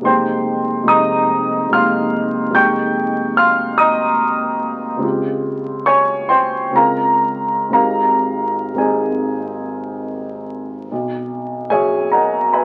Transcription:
0.00 0.82 F1 soft
0.00 0.83 G#3 soft
0.00 0.85 A#3 soft
0.00 0.86 D#4 soft
0.05 0.86 G4 soft
0.05 0.85 C5 soft
0.05 0.85 G5 soft
0.05 0.89 C6 medium
0.84 1.67 F1 soft
0.84 1.68 G#3 soft
0.84 1.69 A#3 soft
0.84 1.70 D#4 soft
0.88 1.71 G4 soft
0.88 1.70 D#5 medium
0.88 1.70 A#5 medium
0.88 1.74 D#6 medium
1.68 2.49 F1 soft
1.68 2.49 G#3 soft
1.68 2.51 A#3 soft
1.68 2.52 D#4 soft
1.73 2.53 G4 soft
1.73 2.52 F5 medium
1.73 2.52 C6 medium
1.73 2.56 F6 medium
2.50 4.96 F1 soft
2.50 4.96 G#3 soft
2.50 4.97 A#3 soft
2.50 4.98 D#4 soft
2.55 4.98 G4 soft
2.55 3.35 G5 medium
2.55 3.35 C#6 medium
2.55 3.38 G6 medium
3.37 3.77 F5 medium
3.37 3.77 C6 medium
3.37 3.79 F6 medium
3.78 4.98 D#5 medium
3.78 4.99 A#5 medium
3.78 5.02 D#6 medium
4.97 6.69 C#2 soft
4.97 6.69 G#3 soft
4.97 6.70 C4 soft
5.02 6.71 F4 soft
5.02 6.71 G4 soft
5.86 6.27 C#5 medium
5.86 6.27 G#5 medium
5.86 6.30 C#6 medium
6.29 6.73 C5 medium
6.29 6.72 G5 medium
6.29 6.75 C6 medium
6.71 7.69 C#2 soft
6.71 7.68 G#3 soft
6.71 7.70 C4 soft
6.71 7.71 F4 soft
6.76 7.72 G#4 soft
6.76 7.71 A#4 medium
6.76 7.71 F5 medium
6.76 7.72 A#5 medium
7.69 8.72 G#1 soft
7.69 8.73 G#3 soft
7.69 8.74 C4 soft
7.69 8.74 D#4 soft
7.73 8.75 G4 soft
7.73 8.75 A#4 medium
7.73 8.74 F5 medium
7.73 8.78 A#5 medium
8.73 10.84 G#1 soft
8.73 10.84 G#3 soft
8.73 10.85 C4 soft
8.73 10.85 D#4 soft
8.78 10.86 G4 soft
8.78 10.39 G#4 soft
8.78 10.39 D#5 soft
8.78 10.42 G#5 soft
10.92 12.64 B1 soft
11.70 12.64 F#2 soft
11.70 12.09 G#4 medium
11.70 12.10 C#5 medium
11.70 12.10 E5 medium
11.70 12.12 G#5 medium
12.11 12.52 A#4 soft
12.11 12.52 D#5 soft
12.11 12.52 F#5 soft
12.11 12.54 A#5 medium
12.53 12.64 B4 soft
12.53 12.64 E5 soft
12.53 12.64 G#5 soft
12.53 12.64 B5 medium

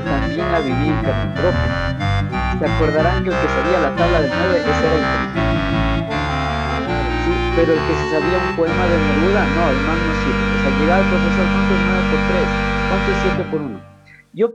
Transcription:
0.05 0.25 A1 medium
0.05 0.25 A2 medium
0.05 0.18 C#5 medium
0.21 0.35 D5 medium
0.37 0.57 C#2 medium
0.37 0.57 C#3 medium
0.37 0.51 E5 medium
0.54 0.68 F5 medium
0.69 0.83 A#1 medium
0.69 0.83 A#2 medium
0.69 0.89 G5 medium
0.86 1.00 A1 medium
0.86 1.00 A2 medium
1.03 1.23 G1 medium
1.03 1.23 G2 medium
1.03 1.23 E5 medium
1.35 1.49 F1 medium
1.35 1.49 F2 medium
1.35 1.91 D5 medium
1.50 1.65 D#1 medium
1.50 1.64 D#2 medium
1.67 1.87 F1 medium
1.67 1.87 F2 medium
1.99 2.20 G1 medium
1.99 2.19 G2 medium
1.99 2.20 F5 medium
2.32 2.52 B1 medium
2.32 2.52 B2 medium
2.32 2.52 G5 medium
2.65 2.85 A1 medium
2.65 2.85 A2 medium
2.65 2.79 F5 medium
2.81 2.95 D#5 medium
2.97 3.18 B1 medium
2.97 3.18 B2 medium
2.97 3.18 D5 medium
3.30 3.87 C2 medium
3.30 3.87 C3 medium
3.30 3.44 C5 medium
3.47 3.61 A#4 medium
3.64 3.84 C5 medium
3.96 4.17 A1 medium
3.96 4.17 A2 medium
3.96 4.17 F4 medium
3.96 5.16 D5 medium
4.30 4.51 F2 medium
4.30 4.51 F3 medium
4.30 4.45 D#4 medium
4.48 4.62 D4 medium
4.63 4.79 D#2 medium
4.63 4.79 D#3 medium
4.63 5.25 C4 medium
4.81 4.97 D2 medium
4.81 4.97 D3 medium
4.99 5.22 C2 medium
4.99 5.22 C3 medium
5.35 5.51 A1 medium
5.35 5.51 A2 medium
5.35 5.99 C#4 medium
5.35 5.99 E5 medium
5.53 5.69 G1 medium
5.53 5.69 G2 medium
5.71 5.95 A1 medium
5.71 5.95 A2 medium
6.09 6.78 D2 medium
6.09 6.77 D3 medium
6.09 6.26 D4 medium
6.09 6.77 F5 medium
6.29 6.46 C4 medium
6.48 6.65 A#3 medium
6.68 6.85 C4 medium
6.87 7.61 A#1 medium
6.87 7.61 A#2 medium
6.87 7.06 D4 medium
6.87 7.61 G5 medium
7.08 7.27 D#4 medium
7.29 7.48 F4 medium
7.51 8.50 F#4 medium
7.74 8.02 D2 medium
7.74 8.02 D3 medium
7.74 8.54 A5 medium
8.19 8.48 C2 medium
8.19 8.49 C3 medium
8.65 13.32 G1 medium
8.65 13.32 G2 medium
8.65 13.35 G3 medium
8.65 13.35 A#3 medium
8.65 13.32 A#4 medium
8.65 13.32 G5 medium

